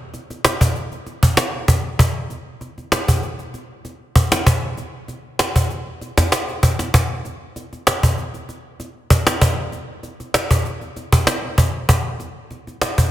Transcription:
0.14 cajon slap
0.30 cajon slap
0.45 cajon slap
0.61 cajon bass
0.76 cajon slap
0.92 cajon slap
1.06 cajon slap
1.23 cajon bass
1.37 cajon slap
1.68 cajon bass
1.99 cajon bass
2.30 cajon slap
2.61 cajon slap
2.78 cajon slap
2.92 cajon slap
3.08 cajon bass
3.23 cajon slap
3.39 cajon slap
3.54 cajon slap
3.85 cajon slap
4.16 cajon bass
4.32 cajon slap
4.47 cajon bass
4.77 cajon slap
5.08 cajon slap
5.39 cajon slap
5.56 cajon bass
5.70 cajon slap
6.01 cajon slap
6.18 cajon bass, cajon slap
6.32 cajon slap
6.48 cajon slap
6.63 cajon bass
6.79 cajon slap
6.94 cajon bass
7.25 cajon slap
7.56 cajon slap
7.73 cajon slap
7.87 cajon slap
8.03 cajon bass
8.18 cajon slap
8.34 cajon slap
8.49 cajon slap
8.80 cajon slap
9.10 cajon bass
9.27 cajon slap
9.41 cajon bass
9.72 cajon slap
10.03 cajon slap
10.20 cajon slap
10.34 cajon slap
10.51 cajon bass
10.65 cajon slap
10.81 cajon slap
10.96 cajon slap
11.12 cajon bass
11.27 cajon slap
11.58 cajon bass
11.89 cajon bass
12.20 cajon slap
12.51 cajon slap
12.67 cajon slap
12.82 cajon slap
12.98 cajon bass

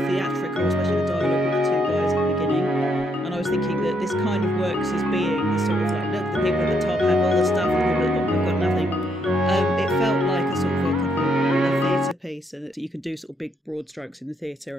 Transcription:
Already playing: C#3 F#3 A#3 F4 G#4
0.24 D#4
0.56 F#2 F#4 G#4 D#5
0.89 G#4
1.20 C#3 F#4 G#4
1.46 F4 G#5
1.53 F#4
1.85 F#2 D#4 G#4
2.17 C#4
2.49 C#3 D#4 F#4
2.82 F5
3.14 D#4
3.45 C#2 F#3 G#3 F#4 B4
3.78 G#4
4.10 G#2 F#4 A#4
4.42 F#4 G#4
4.74 C#2 D#4 G#4
5.06 C#4
5.24 A#4
5.37 G#2 D#4
5.70 F4 G#4
5.83 F5
6.03 D#4
6.34 D#2 D#3 F#3 B3 F#4 D#5
6.67 G#4
6.98 F#2 F#4
7.31 F#4
7.47 G#4
7.53 A#5
7.62 D#2 D#4 F#4
7.95 C#4 F#4
8.27 F#2 D#4 G#4
8.60 F#4 F5
8.92 D#4
9.24 F#2 C#3 A#3 F#4 C#5
9.34 G#5
9.57 G#4
9.88 C#3 F#4 A#4
10.21 F#4 G#4
10.53 F#2 D#4 G#4
10.66 F#4
10.85 C#4
10.94 B4
11.02 A#4
11.17 C#3 D#4
11.50 F4 C#5
11.82 D#4 G#5

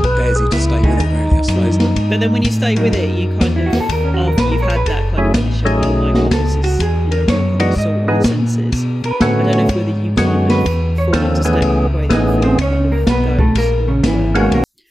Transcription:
0.03 B1 B4, kick, ride
0.36 G#4
0.51 C#2 E4, kick, snare, hi-hat pedal, ride
0.83 A3 D#4 G#4, kick, ride
0.97 D#2 D4 D#4, kick, ride
1.31 D#2, kick
1.48 F#2, kick, hi-hat pedal, ride
1.80 snare, ride
1.96 G#2, kick, ride
2.44 A2, kick, hi-hat pedal, ride
2.76 F#3 A#3 D#4, ride
2.93 F#2, kick, ride
3.41 E2, kick, snare, hi-hat pedal, ride
3.56 E4
3.66 F#4
3.72 E2, snare, ride
3.80 A4
3.89 D#2 A#4, kick, ride
4.04 C#4
4.14 F#4
4.27 A#4
4.37 A#1 B4, kick, snare, hi-hat pedal, ride
4.52 A#4
4.62 C#5
4.70 ride
4.76 B4
4.86 F#1 A4, kick, ride
5.17 F#3 A3 C#4 E4 G#4
5.34 A1, kick, snare, hi-hat pedal, ride
5.65 F#3 A3 C#4 D#4 G#4, ride
5.82 B1, kick, ride
6.14 F#4, snare
6.31 C#2 A4, kick, snare, hi-hat pedal, ride
6.64 F#4, ride
6.79 E2 G#4, kick, ride
7.11 A#4, ride
7.27 F#2 C#5, kick, snare, hi-hat pedal, ride
7.60 E3 G#3 B3 D#4 F#4 D5, ride
7.76 G#2 D#5, kick
8.08 E3 G#3 B3 D#4 G#4
8.24 A#2, kick, snare, hi-hat pedal, ride
8.72 B2, kick, ride
9.04 B2 B4, ride
9.20 A2 D3 A3 B3 C#4 F#4, kick, snare, hi-hat pedal, ride
9.53 C#5, ride
9.69 G#2, kick, ride
10.17 F#2 D3 G#3 B3 C#4 F#4, kick, snare, hi-hat pedal, ride
10.49 B4, snare, ride
10.65 E2, kick, ride
10.98 C#5
11.13 D#2 F3 A#3 C4 D4 A4, kick, snare, hi-hat pedal, ride
11.45 E3 A3 B3 C#4 G#4, ride
11.62 C#2, kick, ride
12.09 A1 E3 A3 B3 C#4 G#4 D#5, kick, snare, hi-hat pedal, ride
12.14 D#4
12.42 C4 C5, ride
12.58 C#2 C#4 C#5, kick, ride
12.92 A#3 A#4
13.06 B1 B3 B4, kick, snare, hi-hat pedal, ride
13.39 A3 A4, kick
13.55 A#1 A#3 A#4, kick, ride
13.88 C#3 C#4
14.03 G#1 E3 E4, kick, snare, hi-hat pedal, ride
14.35 D#3 G#3 A#3 B3 C#4 F#4 G#4, ride
14.52 B1 A#3 A#4, kick, ride

